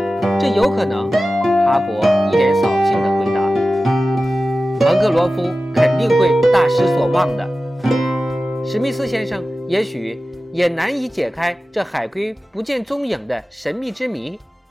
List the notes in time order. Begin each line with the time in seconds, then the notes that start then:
Already playing: G2 F4 B4
0.22 G2 G4
1.12 G2 F5
1.44 F4
1.73 F4
2.02 G2 D#5
2.33 A#4
2.63 G4
2.93 G2
3.26 G4
3.55 F4
3.85 C3 G4
4.17 G4
4.80 C3 D#5
5.12 E4
5.44 E4
5.76 C3 D#5
6.10 A#4
6.43 B4
6.78 C#3 F4
7.14 D#5
7.84 C3 C4
7.88 E4 C5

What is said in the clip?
：“这有可能。”哈勃一脸扫兴地回答：“彭克罗夫肯定会大失所望的。”史密斯先生也许也难以解开这海龟不见踪影的神秘之谜。